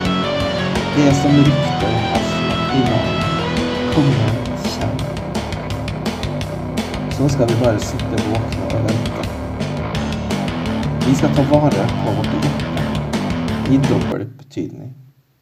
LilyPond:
<<
  \new Staff \with { instrumentName = "Lead electric guitar" } { \time 4/4 \key e \dorian \tempo 4 = 170 e''8 d''4 cis''8 ais'4 fis''8 e''8 | d''8 fis''8 g''8 g''8 e''4 e''8 fis''8 | e''4. b'2 r8 | \key d \major r1 |
r1 | r1 | r1 | r1 |
r1 | r1 | }
  \new Staff \with { instrumentName = "Distorted electric guitar" } { \clef bass \time 4/4 \key e \dorian <fis, cis fis>8 <fis, cis fis>8 <fis, cis fis>8 <fis, cis fis>8 <fis, cis fis>8 <fis, cis fis>8 <fis, cis fis>8 <e, b, e>8 | <e, b, e>8 <e, b, e>8 <e, b, e>8 <e, b, e>8 <e, b, e>8 <e, b, e>8 <e, b, e>8 <e, b, e>8 | <e, b, e>8 <e, b, e>8 <e, b, e>8 <e, b, e>8 <e, b, e>8 <e, b, e>8 <e, b, e>8 <e, b, e>8 | \key d \major r1 |
r1 | r1 | r1 | d,8 d,8 g,8 e,8 d,8 d,8 e,8 d,8 |
e,8 d,8 g,8 g,4 d,4 e,8 | d,8 d,8 g,8 e,8 d,8 d,8 e,8 d,8 | }
  \new Staff \with { instrumentName = "Picked electric bass" } { \clef bass \time 4/4 \key e \dorian fis,,8 fis,,8 e,,8 fis,,8 fis,,8 fis,,8 dis,,8 e,,8 | e,,8 e,,8 e,,4 e,,8 e,,8 e,,8 e,,8 | e,,8 e,,8 d,,8 e,,8 e,,8 e,,8 e,,8 e,,8 | \key d \major b,,,8 b,,,8 e,,8 d,,8 b,,,8 b,,,8 d,,8 b,,,8 |
d,,8 b,,,8 e,,8 g,,8 b,,,4 e,,8 g,,8 | d,,8 d,,8 g,,8 e,,8 d,,8 d,,8 e,,8 d,,8 | e,,8 d,,8 g,,8 a,,8 d,,4 g,,8 a,,8 | d,,8 d,,8 g,,8 e,,8 d,,8 d,,8 e,,8 d,,8 |
e,,8 d,,8 g,,8 g,,4 d,,4 e,,8 | d,,8 d,,8 g,,8 e,,8 d,,8 d,,8 e,,8 d,,8 | }
  \new DrumStaff \with { instrumentName = "Drums" } \drummode { \time 4/4 <cymc bd>8 cymc8 <cymc bd>8 cymc8 <cymc bd sn>8 cymc8 <cymc bd>8 cymc8 | <cymc bd>8 cymc8 <cymc bd>8 cymc8 <cymc bd sn>8 cymc8 <cymc bd>8 cymc8 | <cymc bd>8 cymc8 <cymc bd>8 cymc8 <cymc bd sn>8 cymc8 <cymc bd>8 sn8 | <hho bd>8 bd8 <hho sn>8 bd8 <hho bd>8 bd8 <hho sn>8 bd8 |
<hho bd>8 bd8 <hho sn>8 bd8 <hho bd>4 <hho sn>8 bd8 | <hho bd>8 bd8 <hho sn>8 bd8 <hho bd>8 bd8 <hho sn>8 bd8 | <hho bd>8 bd8 <hho sn>8 bd8 <hho bd>4 sn8 tomfh8 | <cymc bd>8 bd8 <hho sn>8 bd8 <hho bd>8 bd8 <hho sn>8 bd8 |
<hho bd>8 bd8 <hho sn>8 bd8 hho8 bd8 <hho sn>8 bd8 | <hho bd>8 bd8 <hho sn>8 bd8 <hho bd>8 bd8 <hho sn>8 bd8 | }
>>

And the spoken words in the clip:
Det er som ryktet om Aslan i Narnia. Kongen kjem. Så skal vi bare sitte våkne og vente. Vi skal ta vare på vårt hjerte, i dobbel betydning.